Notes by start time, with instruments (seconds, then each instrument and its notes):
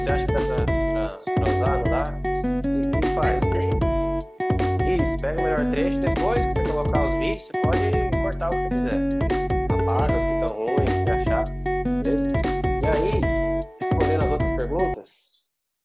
0.09 808-style bass F#1, clean electric guitar F#4, kick, closed hi-hat
0.28 808-style bass F#1, clean electric guitar A4, kick, closed hi-hat
0.38 cross-stick, snare
0.48 closed hi-hat
0.55 808-style bass E1, kick, closed hi-hat
0.61 closed hi-hat
0.68 808-style bass F#1, clean electric guitar E4, kick, closed hi-hat
0.74 closed hi-hat
0.81 closed hi-hat
0.87 open hi-hat
1.07 closed hi-hat
1.27 clean electric guitar F#4, closed hi-hat
1.36 808-style bass F#2, kick
1.46 clean electric guitar F#4, finger snap, snare, closed hi-hat
1.66 808-style bass E1, clean electric guitar F#4, kick, closed hi-hat
1.85 808-style bass F#1, clean electric guitar E4, kick, closed hi-hat
2.05 closed hi-hat
2.24 clean electric guitar F#4, closed hi-hat
2.44 clean electric guitar B3, open hi-hat
2.64 clean electric guitar C#4, closed hi-hat
2.83 closed hi-hat
2.93 808-style bass F#1, clean electric guitar E4, kick
3.02 clean electric guitar F#4, finger snap, snare, closed hi-hat
3.23 808-style bass F#1, clean electric guitar F#4, kick, closed hi-hat
3.42 808-style bass F#2, clean electric guitar A4, kick, closed hi-hat
3.52 cross-stick
3.62 closed hi-hat
3.72 808-style bass F#1, kick
3.81 808-style bass F#1, clean electric guitar E4, kick, closed hi-hat
4.01 open hi-hat
4.21 closed hi-hat
4.40 clean electric guitar F#4, closed hi-hat
4.50 808-style bass F#2, kick
4.59 clean electric guitar F#4, finger snap, snare, closed hi-hat
4.79 808-style bass F#1, clean electric guitar F#4, kick, closed hi-hat
4.99 808-style bass F#1, clean electric guitar E4, kick, closed hi-hat
5.19 closed hi-hat
5.38 clean electric guitar F#4, closed hi-hat
5.58 clean electric guitar B3, open hi-hat
5.78 clean electric guitar C#4, closed hi-hat
5.84 closed hi-hat
5.91 closed hi-hat
5.97 closed hi-hat
6.02 closed hi-hat
6.07 808-style bass F#1, clean electric guitar E4, kick, closed hi-hat
6.12 closed hi-hat
6.16 clean electric guitar F#4, finger snap, snare, closed hi-hat
6.36 808-style bass F#1, clean electric guitar F#4, kick, closed hi-hat
6.56 808-style bass F#1, clean electric guitar A4, kick, closed hi-hat
6.66 cross-stick, snare
6.76 closed hi-hat
6.82 808-style bass E1, kick, closed hi-hat
6.89 closed hi-hat
6.95 808-style bass F#1, clean electric guitar E4, kick, closed hi-hat
7.02 closed hi-hat
7.08 closed hi-hat
7.15 open hi-hat
7.34 closed hi-hat
7.54 clean electric guitar F#4, closed hi-hat
7.64 808-style bass F#2, kick
7.73 clean electric guitar F#4, finger snap, snare, closed hi-hat
7.93 808-style bass E1, clean electric guitar F#4, kick, closed hi-hat
8.12 808-style bass F#1, clean electric guitar E4, kick, closed hi-hat
8.32 closed hi-hat
8.52 clean electric guitar F#4, closed hi-hat
8.71 clean electric guitar B3, open hi-hat
8.91 clean electric guitar C#4, closed hi-hat
9.11 closed hi-hat
9.21 808-style bass F#1, clean electric guitar E4, kick
9.30 clean electric guitar F#4, finger snap, snare, closed hi-hat
9.50 808-style bass F#1, clean electric guitar F#4, kick, closed hi-hat
9.70 808-style bass F#2, clean electric guitar A4, kick, closed hi-hat
9.79 cross-stick
9.89 closed hi-hat
9.99 808-style bass F#1, kick
10.09 808-style bass F#1, clean electric guitar E4, kick, closed hi-hat
10.28 open hi-hat
10.48 closed hi-hat
10.68 clean electric guitar F#4, closed hi-hat
10.78 808-style bass F#2, kick
10.87 clean electric guitar F#4, finger snap, snare, closed hi-hat
11.07 808-style bass F#1, clean electric guitar F#4, kick, closed hi-hat
11.26 808-style bass F#1, clean electric guitar E4, kick, closed hi-hat
11.46 closed hi-hat
11.66 clean electric guitar F#4, closed hi-hat
11.85 clean electric guitar B3, open hi-hat
12.05 clean electric guitar C#4, closed hi-hat
12.11 closed hi-hat
12.18 closed hi-hat
12.25 closed hi-hat
12.29 closed hi-hat
12.34 808-style bass F#1, clean electric guitar E4, kick, closed hi-hat
12.39 closed hi-hat
12.44 clean electric guitar F#4, finger snap, snare, closed hi-hat
12.64 808-style bass F#1, clean electric guitar F#4, kick, closed hi-hat
12.83 808-style bass F#1, clean electric guitar A4, kick, closed hi-hat
12.93 cross-stick, snare
13.03 closed hi-hat
13.09 808-style bass E1, kick, closed hi-hat
13.16 closed hi-hat
13.23 808-style bass F#1, clean electric guitar E4, kick, closed hi-hat
13.29 closed hi-hat
13.36 closed hi-hat
13.42 open hi-hat
13.62 closed hi-hat
13.81 clean electric guitar F#4, closed hi-hat
13.91 808-style bass F#2, kick
14.00 clean electric guitar F#4, finger snap, snare, closed hi-hat
14.21 808-style bass E1, clean electric guitar F#4, kick, closed hi-hat
14.40 808-style bass F#1, clean electric guitar E4, kick, closed hi-hat
14.60 closed hi-hat
14.79 clean electric guitar F#4, closed hi-hat